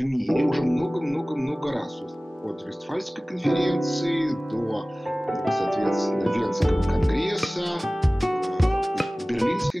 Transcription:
0.28 3.42 E3 medium
0.28 3.42 B3 medium
0.28 3.43 D4 medium
0.33 3.44 F#4 medium
0.33 3.44 G4 medium
0.33 3.45 A4 medium
3.44 5.78 D3 medium
3.44 5.79 C4 medium
3.44 5.80 E4 medium
3.49 5.03 F#4 medium
3.49 5.04 B4 medium
5.06 5.27 C5 medium
5.06 5.26 A5 medium
5.28 5.44 A4 soft
5.28 5.44 F#5 medium
5.45 6.26 G4 loud
5.45 5.66 E5 medium
5.68 6.05 F#4 soft
5.68 6.05 D5 medium
5.83 6.62 G3 medium
5.83 6.61 D4 medium
5.83 6.63 E4 medium
5.83 6.63 F4 medium
5.83 6.64 A4 medium
5.83 6.64 B4 medium
6.26 6.64 B4 medium
6.60 6.96 E1 loud
6.60 9.70 E3 medium
6.60 9.70 D4 medium
6.60 9.70 F#5 medium
6.60 kick medium
6.60 closed hi-hat medium
6.60 shaker medium
6.64 9.70 G3 medium
6.64 7.83 A4 loud
6.64 9.70 A4 medium
6.82 shaker soft
7.03 kick medium
7.03 shaker soft
7.38 closed hi-hat medium
7.38 shaker medium
7.43 cross-stick loud
7.66 shaker soft
7.80 8.19 G4 medium
7.80 shaker medium
8.03 8.18 F#1 medium
8.03 kick medium
8.03 shaker soft
8.21 8.62 F#4 medium
8.21 closed hi-hat medium
8.21 shaker medium
8.43 shaker soft
8.60 9.17 G4 loud
8.60 kick medium
8.60 shaker medium
8.83 shaker soft
8.98 cross-stick loud
8.98 closed hi-hat medium
8.98 shaker medium
9.17 9.41 F#4 loud
9.17 shaker soft
9.39 9.70 B4 medium
9.39 shaker soft
9.59 9.70 C#2 medium
9.59 shaker soft

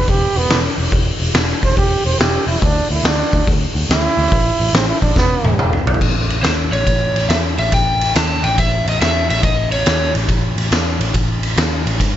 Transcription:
0.00 0.11 B4 loud
0.08 0.26 E1 loud
0.08 0.39 G4 loud
0.08 kick loud
0.08 open hi-hat medium
0.36 0.45 E1 medium
0.36 0.60 B3 loud
0.36 open hi-hat medium
0.49 0.67 E1 medium
0.49 snare loud
0.49 open hi-hat medium
0.78 0.87 E1 medium
0.78 open hi-hat medium
0.92 1.10 E1 loud
0.92 kick loud
0.92 open hi-hat medium
1.20 1.29 E1 medium
1.20 open hi-hat medium
1.34 1.52 E1 medium
1.34 snare loud
1.34 open hi-hat medium
1.63 1.72 E1 medium
1.63 1.77 C5 loud
1.63 kick medium
1.63 open hi-hat medium
1.77 1.95 E1 loud
1.77 2.05 G4 loud
1.77 kick loud
1.77 open hi-hat loud
2.05 2.14 E1 medium
2.05 2.20 C5 loud
2.05 open hi-hat medium
2.19 2.37 E1 loud
2.19 2.47 G4 loud
2.19 snare loud
2.19 open hi-hat medium
2.47 2.56 E1 loud
2.47 2.64 E4 loud
2.47 open hi-hat medium
2.62 2.80 D2 loud
2.62 2.90 D4 loud
2.62 kick loud
2.62 open hi-hat medium
2.91 2.99 D2 medium
2.91 3.07 E4 loud
2.91 open hi-hat medium
3.03 3.21 D2 medium
3.03 3.46 D4 loud
3.03 snare loud
3.03 open hi-hat medium
3.33 3.42 D2 loud
3.33 kick medium
3.33 open hi-hat medium
3.47 3.65 D2 loud
3.47 kick loud
3.47 open hi-hat medium
3.75 3.84 D2 medium
3.75 open hi-hat medium
3.89 4.07 D2 loud
3.89 4.72 E4 loud
3.89 snare loud
3.89 open hi-hat medium
4.17 4.26 D2 medium
4.17 open hi-hat medium
4.32 4.49 A1 loud
4.32 kick loud
4.32 open hi-hat medium
4.60 4.69 A1 medium
4.60 open hi-hat medium
4.73 4.91 A1 medium
4.73 4.88 C4 loud
4.73 snare loud
4.73 open hi-hat loud
4.89 5.01 E4 loud
5.02 5.11 A1 loud
5.02 5.16 D4 medium
5.02 kick medium
5.02 open hi-hat medium
5.16 5.34 E1 loud
5.16 5.59 B3 loud
5.16 kick loud
5.16 snare medium
5.44 5.53 E1 loud
5.44 high tom medium
5.58 5.76 E1 loud
5.58 mid tom loud
5.73 mid tom medium
5.86 5.95 B1 medium
5.86 floor tom loud
5.94 floor tom loud
6.01 6.41 A1 medium
6.01 kick loud
6.01 crash loud
6.30 ride medium
6.42 6.69 D#2 medium
6.42 6.51 C5 medium
6.42 snare loud
6.42 ride medium
6.71 6.85 A1 medium
6.71 7.31 C#5 medium
6.71 ride medium
6.86 7.13 A1 medium
6.86 kick loud
6.86 ride medium
7.14 7.28 A1 medium
7.14 ride medium
7.29 7.55 E2 medium
7.29 7.37 E5 medium
7.29 snare loud
7.29 ride medium
7.58 7.71 A1 medium
7.58 7.73 E5 medium
7.58 ride medium
7.72 8.12 A1 medium
7.72 8.16 G5 medium
7.72 kick loud
7.72 ride medium
8.01 ride medium
8.15 8.42 D#2 medium
8.15 8.45 A5 loud
8.15 snare loud
8.15 ride loud
8.44 8.57 A1 medium
8.44 8.58 G5 medium
8.44 ride medium
8.58 8.84 A1 medium
8.58 8.85 E5 medium
8.58 kick loud
8.58 ride medium
8.86 8.99 A1 medium
8.86 9.01 D#5 medium
8.86 ride medium
9.01 9.27 E2 medium
9.01 9.29 E5 medium
9.01 snare loud
9.01 ride medium
9.29 9.42 A1 medium
9.29 9.44 E5 medium
9.29 ride medium
9.43 9.83 A1 medium
9.43 9.70 D#5 medium
9.43 kick medium
9.43 ride medium
9.72 10.12 C#5 medium
9.72 ride medium
9.86 10.13 D#2 medium
9.86 snare loud
9.86 ride medium
10.15 10.28 A1 medium
10.15 ride medium
10.28 10.55 A1 medium
10.28 kick loud
10.28 ride medium
10.57 10.70 A1 medium
10.57 ride medium
10.71 10.98 E2 medium
10.71 snare loud
10.71 ride medium
10.99 11.13 A1 medium
10.99 ride medium
11.14 11.54 A1 medium
11.14 kick loud
11.14 ride medium
11.43 ride medium
11.56 11.83 D#2 medium
11.56 snare loud
11.56 ride medium
11.86 11.99 A1 medium
11.86 ride medium
12.00 12.17 G2 medium
12.00 kick loud
12.00 ride medium

